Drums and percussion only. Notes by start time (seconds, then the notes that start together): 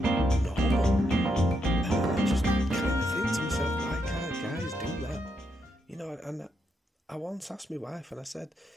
0.04 cajon slap, low conga, shekere
0.21 cajon slap
0.30 cajon bass, claves, shekere
0.45 cajon bass
0.58 cajon bass, cajon slap, shekere
0.70 high conga, claves
0.83 cajon slap, high conga, shekere
0.99 low conga
1.11 cajon bass, high conga, low conga, claves, shekere
1.24 cajon slap
1.37 cajon bass, cajon slap, shekere
1.51 cajon bass, claves
1.64 cajon slap, high conga, shekere
1.78 high conga
1.90 cajon slap, low conga, claves, shekere
2.04 low conga
2.17 cajon slap, low conga, shekere
2.31 cajon slap, low conga
2.43 cajon bass, cajon slap, high conga, low conga, claves, shekere
2.58 cajon slap, shekere
2.70 cajon bass, cajon slap, high conga, low conga, shekere
2.85 claves
2.89 shekere
2.97 cajon slap, high conga
3.01 shekere
3.15 shekere
3.24 claves, shekere
3.37 high conga
3.42 shekere
3.50 high conga, shekere
3.64 claves, shekere
3.77 high conga, shekere
3.90 cajon bass, cajon slap, shekere
4.03 cajon slap, high conga, claves, shekere
4.17 cajon slap
4.21 shekere
4.34 shekere
4.44 cajon slap, shekere
4.57 cajon bass, high conga, low conga, claves, shekere
4.71 cajon slap, shekere
4.83 cajon bass, cajon slap, high conga, low conga, shekere
4.97 claves, shekere
5.10 cajon bass, cajon slap, high conga, shekere
5.26 shekere
5.38 claves, shekere
5.51 high conga, shekere
5.65 high conga, shekere
5.78 claves, shekere
5.91 high conga, shekere
6.05 cajon bass, cajon slap, shekere
6.18 high conga, claves, shekere
6.31 cajon bass, cajon slap, shekere
6.45 shekere
6.59 shekere